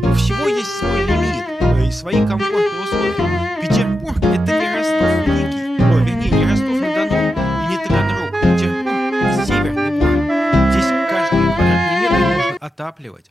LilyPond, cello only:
\new Staff \with { instrumentName = "Cello" } { \time 4/4 \key aes \major \tempo 4 = 114 r8 g'16 aes'16 g'4 f'8. ees'8 r8. | r8 g'16 aes'16 g'4 f'8. ees'8 r8. | r8 ees'16 f'16 ees'4 des'4 c'8 bes8 | c'4 ees'8 ees'8 e'4. r8 |
\key f \minor c'2 d'2 | c'4 e'4 f'2 | }